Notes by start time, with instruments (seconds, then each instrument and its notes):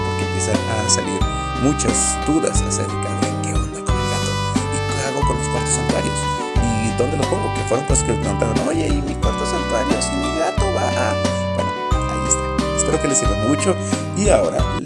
Already playing: upright piano B1 B2 F#3 B3 D4 A4 B4, fingered electric bass F#2, steel-string acoustic guitar D3, trumpet A4, mandolin A5 B5 D6, glockenspiel D6
0.04 steel-string acoustic guitar A3 D4 F#4
0.20 mandolin A5, snare
0.38 steel-string acoustic guitar A3 D4 F#4
0.54 steel-string acoustic guitar B2 F#3 A3 D4 F#4, trumpet B4, snare, tambourine
0.87 steel-string acoustic guitar F#3 A3 D4 F#4, mandolin B5, snare
1.04 steel-string acoustic guitar A3 D4 F#4, trumpet A4
1.21 upright piano C2 C3 G3 C4 D#4 C5 D#5, fingered electric bass C2, steel-string acoustic guitar C3 D#3 G3 D#4 G4, trumpet G4, mandolin G5, glockenspiel D#6, kick, snare
1.55 steel-string acoustic guitar D#3 G3 D#4 G4, snare
1.88 steel-string acoustic guitar C3 D#3 G3 D#4 G4, trumpet G4, mandolin C6, snare, tambourine
2.22 steel-string acoustic guitar D#3 G3, mandolin G5, snare
2.26 steel-string acoustic guitar G4
2.39 steel-string acoustic guitar G3 D#4 G4
2.48 trumpet G4
2.55 fingered electric bass G2, trumpet A4, mandolin D#6, kick, snare
2.72 steel-string acoustic guitar G3 D#4 G4
2.88 trumpet G4, mandolin C6, snare
3.06 steel-string acoustic guitar G3 D#4 G4
3.22 steel-string acoustic guitar C3 D#3 G3 D#4 G4, upright piano G3 C4 D#4 C5 D#5, mandolin G5, snare, tambourine
3.55 steel-string acoustic guitar D#3 G3 D#4, mandolin D#6, kick, snare
3.60 steel-string acoustic guitar G4
3.72 steel-string acoustic guitar G3 D#4 G4
3.88 fingered electric bass G1, upright piano G1 G2 F#3 G3 D4 B4 D5, steel-string acoustic guitar G3 B3 D4 F#4, trumpet B4, glockenspiel D6, mandolin E6, kick, snare
4.21 steel-string acoustic guitar G3 B3 D4 F#4, mandolin B5, snare
4.55 steel-string acoustic guitar G3 B3 D4, trumpet A4, mandolin G5, snare, tambourine
4.88 steel-string acoustic guitar G3 B3 D4 F#4, mandolin E6, snare
5.06 steel-string acoustic guitar B3 D4, snare
5.22 fingered electric bass D2, trumpet A4, mandolin B5, kick, snare
5.40 steel-string acoustic guitar B3 D4
5.56 mandolin G5, snare
5.72 steel-string acoustic guitar B3 D4 F#4
5.89 steel-string acoustic guitar G3 D4, trumpet B4, snare, tambourine
6.21 steel-string acoustic guitar G3 B3 D4 F#4, mandolin B5, snare
6.38 steel-string acoustic guitar B3 D4 F#4, trumpet A4, snare
6.54 fingered electric bass G1, upright piano G1 G2 G3 D4 B4 D5 F#5, steel-string acoustic guitar G3 B3 D4, trumpet G4, mandolin G5, kick, snare
6.88 steel-string acoustic guitar G3 B3 D4, snare
7.22 steel-string acoustic guitar G3 B3 D4, trumpet G4, mandolin B5, snare, tambourine
7.55 steel-string acoustic guitar G3 B3 D4 F#4, mandolin G5, snare
7.73 steel-string acoustic guitar B3 D4, snare
7.90 fingered electric bass D2, trumpet A4, mandolin E6, kick, snare
8.08 steel-string acoustic guitar B3 D4
8.22 trumpet G4, mandolin B5, snare
8.39 steel-string acoustic guitar B3 D4 F#4
8.55 steel-string acoustic guitar G3 B3 D4, upright piano G3 D4 B4 D5 F#5, mandolin G5, snare, tambourine
8.74 fingered electric bass G1
8.89 fingered electric bass A1, steel-string acoustic guitar G3 B3 D4 F#4, mandolin E6, kick, snare
9.06 fingered electric bass B1, steel-string acoustic guitar B3 D4 F#4, snare
9.23 fingered electric bass B1, upright piano B1 B2 A3 D4 F#4 B4 D5, steel-string acoustic guitar B2 F#3 A3 D4 F#4, trumpet B4, mandolin D6, glockenspiel D6, kick, snare
9.56 steel-string acoustic guitar F#3 A3 D4 F#4, mandolin B5, snare
9.90 steel-string acoustic guitar B2 F#3 A3 D4 F#4, trumpet E5, mandolin A5, snare, tambourine
10.23 steel-string acoustic guitar F#3 A3 D4 F#4, mandolin D6, snare
10.41 steel-string acoustic guitar A3 D4 F#4
10.58 fingered electric bass F#2, trumpet D5, mandolin B5, kick, snare
10.74 steel-string acoustic guitar A3 D4 F#4
10.91 mandolin A5, snare
11.09 steel-string acoustic guitar A3 D4 F#4
11.25 steel-string acoustic guitar B2 F#3 A3 D4 F#4, glockenspiel B5, snare, tambourine
11.58 steel-string acoustic guitar F#3 A3 D4 F#4, trumpet B4, mandolin B5, snare
11.76 steel-string acoustic guitar A3 D4 F#4
11.91 fingered electric bass C2, upright piano C2 C3 G3 C4 D#4 C5 G5, steel-string acoustic guitar C3 D#3 G3 D#4 G4, trumpet C5, mandolin G5, glockenspiel D#6, kick, snare
12.25 steel-string acoustic guitar D#3 G3 D#4 G4, snare
12.58 steel-string acoustic guitar C3 D#3 G3 D#4 G4, trumpet D5, mandolin C6, snare, tambourine
12.92 steel-string acoustic guitar G3, trumpet D#5, mandolin G5, snare
12.96 steel-string acoustic guitar G4
13.08 steel-string acoustic guitar G3 D#4 G4, snare
13.25 fingered electric bass G2, mandolin D#6, kick, snare
13.43 steel-string acoustic guitar G3 D#4 G4
13.58 mandolin C6, snare
13.76 steel-string acoustic guitar G3 D#4 G4
13.91 steel-string acoustic guitar C3 D#3 G3 D#4 G4, mandolin G5, snare, tambourine
14.25 steel-string acoustic guitar D#3 G3 D#4 G4, upright piano G3 C4 D#4 C5 D#5, mandolin D#6, kick, snare
14.42 steel-string acoustic guitar G3 D#4 G4, snare
14.58 fingered electric bass G1, upright piano G1 G2 F#3 G3 D4 B4 D5, steel-string acoustic guitar G3 B3 D4 F#4, trumpet B4, glockenspiel D6, mandolin E6, kick, snare